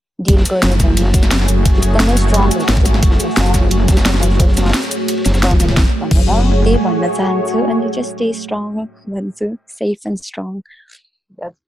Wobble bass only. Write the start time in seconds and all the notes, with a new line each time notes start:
0.28 F#1
0.63 F#1
1.14 F#1
1.48 F#1
2.00 F#1
2.68 G#1
3.03 F#1
3.37 F#1
3.88 F#1
4.23 F#1
5.26 F#1
5.77 F#1
6.11 F#1